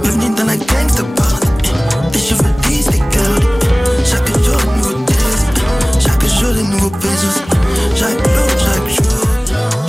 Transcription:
<<
  \new Staff \with { instrumentName = "Alto saxophone" } { \time 4/4 \key ees \mixolydian \tempo 4 = 107 g'4 r2. | r4. g'16 aes'16 bes'8 ces''4 aes'8 | g'4 r2. | r4. g'16 aes'16 bes'8 c''4 aes'8 | }
  \new Staff \with { instrumentName = "Tine electric piano" } { \time 4/4 \key ees \mixolydian <g des' ees' a' bes'>4 r8. <g des' ees' bes'>16 r16 <g des' ees' bes'>8. r8 <g des' ees' des''>16 r16 | <f c' des' aes'>4 r8. <f c' des' aes'>16 r16 <f c' des' aes'>8. r8 <f b dis' g'>16 r16 | <des ees bes c' g'>4 r8. <ees bes c' f'>16 r16 <ees bes c' g'>8. r8 <ees bes c' g'>16 r16 | <f aes ees' ges' g'>4 r8. <f aes ees' f'>16 r16 <f aes ees' g'>8. r8 <f aes ees' g'>16 r16 | }
  \new Staff \with { instrumentName = "Clean electric guitar" } { \time 4/4 \key ees \mixolydian r16 <ees bes des' g'>16 <ees bes des' g'>16 r8 <ees bes des' bes'>16 <ees bes des' g'>16 r8. <ees bes des' g'>16 r8 <ees bes des' g'>16 r8 | r16 <aes c' f' aes'>16 <aes c' f' aes'>16 r8 <aes c' f' aes'>16 <aes c' f' bes'>16 r8. <aes c' f' aes'>16 r8 <g b f' ais'>16 <g b f' ais'>16 r16 | r16 <g bes ees' g'>16 <g bes ees' g'>16 r8 <g bes ees' bes'>16 <g bes ees' g'>16 r16 <g bes ees' g'>16 r8 <g bes ees' g'>16 r16 <g bes ees' g'>16 r8 | r16 <ees aes c' g'>16 <ees aes c' g'>16 r8 <ees aes c' g'>16 <ees aes c' aes'>16 r8. <ees aes c' g'>16 r8 <ees aes c' g'>16 <ees aes c' g'>16 r16 | }
  \new Staff \with { instrumentName = "Fingered electric bass" } { \clef bass \time 4/4 \key ees \mixolydian ees,8 r16 ees16 r8 bes,8 r8 g,8 c,8 c,8 | des,8 des,8 r16 des,16 des8 r8 f,8 g,,16 b,,16 aes,,16 ais,,16 | c,8 r16 c16 r8 g,8 r8 c,8 c,8 g,,8 | f,8 f,8 r16 f,16 f8 r8 g,8 r16 f,16 c,16 des,16 | }
  \new DrumStaff \with { instrumentName = "Drums" } \drummode { \time 4/4 <hh bd>16 hh16 hh16 <hh sn>16 <hh sn>16 hh16 <hho bd>16 hh16 hh8 hh16 <hh bd>16 <hh sn>8 hho16 hh16 | <hh bd>8 hh16 <hh sn>16 <hh sn>16 hh16 <hho bd>16 hh16 <hh bd>16 hh16 <hh bd sn>16 hh16 <hh sn>16 hh16 hho16 hh16 | <hh bd>16 hh16 hh16 <hh sn>16 <hh sn>8 <hho bd>16 hh16 <hh bd>8 <hh sn>16 <hh bd>16 <hh sn>16 hh16 <hho sn>16 hh16 | <hh bd>8 hh16 <hh sn>16 <hh sn>16 hh16 <hho bd>16 hh16 <hh bd>8 <hh bd sn>16 hh16 <hh sn>8 <hho sn>16 hh16 | }
>>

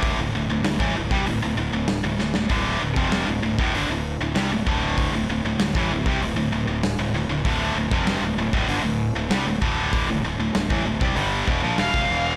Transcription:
<<
  \new Staff \with { instrumentName = "Lead electric guitar" } { \time 4/4 \key d \minor \tempo 4 = 97 r1 | r1 | r1 | r1 |
r2. f''4 | }
  \new Staff \with { instrumentName = "Distorted electric guitar" } { \clef bass \time 4/4 \key d \minor <d, a, d>16 <d, a,>16 <d, a,>16 <d, a,>16 <d, a,>16 <a, e>16 <d, a,>16 <c g>16 <d, a,>16 <d, a,>16 <d, a,>16 <d, a,>8 <d, a,>16 <d, a,>16 <d, a,>16 | <d, a, d>8 <d, a,>16 <f, c f>8 <d, a,>16 <d, a,>16 <d, a,>16 <g, d>16 <d, a,>8 <d, a,>16 <c g>16 <d, a,>16 <d, a, d>8~ | <d, a, d>16 <d, a,>16 <d, a,>16 <d, a,>16 <d, a,>16 <a, e>16 <d, a,>16 <c g>16 <d, a,>16 <d, a,>16 <d, a,>16 <d, a,>8 <d, a,>16 <d, a,>16 <d, a,>16 | <d, a, d>8 <d, a,>16 <f, c f>8 <d, a,>16 <d, a,>16 <d, a,>16 <g, d>16 <d, a,>8 <d, a,>16 <c g>16 <d, a,>16 <d, a, d>8~ |
<d, a, d>16 <d, a,>16 <d, a,>16 <d, a,>16 <d, a,>16 <a, e>16 <d, a,>16 <c g>16 <g, d g>8 <e, b,>16 <bes, f>16 <e, b,>16 <f, c>16 <e, b, e>8 | }
  \new Staff \with { instrumentName = "Fingered electric bass" } { \clef bass \time 4/4 \key d \minor d,,16 d,,16 d,,16 d,,16 d,,16 a,,16 d,,16 c,16 d,,16 d,,16 d,,16 d,,8 d,,16 d,,16 d,,16 | d,,8 d,,16 f,,8 d,,16 d,,16 d,,16 g,,16 d,,8 d,,16 c,16 d,,16 d,,8~ | d,,16 d,,16 d,,16 d,,16 d,,16 a,,16 d,,16 c,16 d,,16 d,,16 d,,16 d,,8 d,,16 d,,16 d,,16 | d,,8 d,,16 f,,8 d,,16 d,,16 d,,16 g,,16 d,,8 d,,16 c,16 d,,16 d,,8~ |
d,,16 d,,16 d,,16 d,,16 d,,16 a,,16 d,,16 c,16 g,,8 e,,16 bes,,16 e,,16 f,,16 e,,8 | }
  \new DrumStaff \with { instrumentName = "Drums" } \drummode { \time 4/4 <hho bd>4 <hho sn>16 bd8 bd16 hho4 <hho sn>8 sn16 sn16 | <hho bd>8. bd16 <hho sn>8. bd16 hho4 <hho sn>8 bd8 | <hho bd>4 <hho sn>16 bd8 bd16 hho4 <hho sn>4 | <hho bd>8. bd16 <hho sn>8. bd16 hho4 <hho sn>8 bd8 |
<hho bd>4 <hho sn>16 bd8 bd16 hho8 bd8 <hho sn>16 bd8. | }
>>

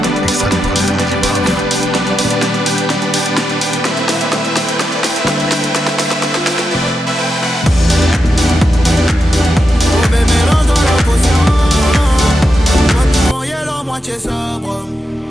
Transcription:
<<
  \new Staff \with { instrumentName = "Supersaw synth" } { \time 4/4 \key e \minor \tempo 4 = 126 <g b d' b' d''>8 <g b d' b' d''>16 <g b d' b' d''>16 <g b d' b' d''>8 <g b d' b' g''>8 <g b d' b' d''>8 <g b d' b' g''>16 <g b d' b' d''>16 <g b d' b' d''>8 <g b d' b' g''>8 | <g b d' b' d''>8 <g b d' b' d''>16 <g b d' b' d''>16 <g b d' b' d''>8 <g b d' b' g''>8 <g b d' b' d''>8 <g b d' b' g''>16 <g b d' b' d''>16 <g b d' b' d''>8 <g b d' b' g''>8 | <a c' e' b' e''>8 <a c' e' b' e''>16 <a c' e' b' e''>16 <a c' e' b' e''>8 <a c' e' b' g''>8 <a c' e' b' d''>8 <a c' e' b' g''>16 <a c' e' b' e''>16 <a c' e' b' e''>8 <a c' e' b' g''>8 | <a c' e' b' e''>8 <a c' e' b' e''>16 <a c' e' b' e''>16 <a c' e' b' e''>8 <a c' e' b' g''>8 <a c' e' b' d''>8 r16 <a c' e' b' e''>16 <a c' e' b' g''>8 <a c' e' b' fis''>8 |
<e b d' g' d''>8 <e b d' g' d''>16 <e b d' g' d''>16 <e b d' g' d''>8 <e b d' g' fis''>8 <e b d' g' b'>8 <e b d' g' fis''>16 <e b d' g' d''>16 <e b d' g' d''>8 <e b d' g' fis''>8 | <e b d' g' d''>8 <e b d' g' d''>16 <e b d' g' d''>16 <e b d' g' d''>8 <e b d' g' fis''>8 <e b d' g' b'>8 <e b d' g' fis''>16 <e b d' g' d''>16 <e b d' g' d''>8 <e b d' g' fis''>8 | <fis a d' a' d''>8 <fis a d' a' d''>16 <fis a d' a' d''>16 <fis a d' a' d''>8 <fis a d' a' fis''>8 <fis a d' a' c''>8 <fis a d' a' fis''>16 <fis a d' a' d''>16 <fis a d' a' d''>8 <fis a d' a' fis''>8 | }
  \new Staff \with { instrumentName = "Detuned saw bass" } { \clef bass \time 4/4 \key e \minor r1 | r1 | r1 | r1 |
e,8 e,16 e,16 r8 e,8 e,8 e,16 e,16 r8 e,8 | e,8 e,16 e,16 e,8 e,8 e,8 e,16 e,16 e,8 e,8 | d,8 d,16 d,16 r8 d,8 d,8 d,16 d,16 r8 d,8 | }
  \new DrumStaff \with { instrumentName = "Drums" } \drummode { \time 4/4 <hh sn>16 hh16 hho16 hh16 <hh sn>16 hh16 hho16 hh16 <hh sn>16 hh16 hho16 hh16 <hh sn>16 hh16 hho16 hh16 | <hh sn>16 hh16 hho16 hh16 <hh sn>16 hh16 hho16 hh16 <hh sn>16 hh16 hho16 hh16 <hh sn>16 hh16 hho16 hh16 | <hh sn>16 hh16 <hho sn>16 hh16 <hh sn>16 hh16 <hho sn>16 hh16 <hh sn>16 hh16 <hho sn>16 hh16 <hh sn>16 hh16 <hho sn>16 hh16 | <hh sn>16 <hh sn>16 <hho sn>16 <hh sn>16 <hh sn>16 <hh sn>16 <hho sn>16 <hh sn>16 r4 r8 tommh16 toml16 |
<cymc hh bd>16 hh16 hho16 hh16 <hc hh bd>16 hh16 hho16 hh16 <hh bd>16 hh16 hho16 hh16 <hc hh bd>16 hh16 hho16 hh16 | <hh bd>16 hh16 hho16 hh16 <hc hh bd>16 hh16 hho16 hh16 <hh bd>16 hh16 hho16 <hc hh>16 <hc hh bd>16 hh16 hho16 hh16 | <hh bd>16 hh16 hho16 hh16 <hc hh bd>16 hh16 hho16 hh16 <hh bd>16 hh16 hho16 hh16 <hc hh bd>16 hh16 hho16 hh16 | }
>>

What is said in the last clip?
Extrait du projet de Landy, brave. Mauvais mélange dans la potion. Vois tout en yellow, moitié sobre.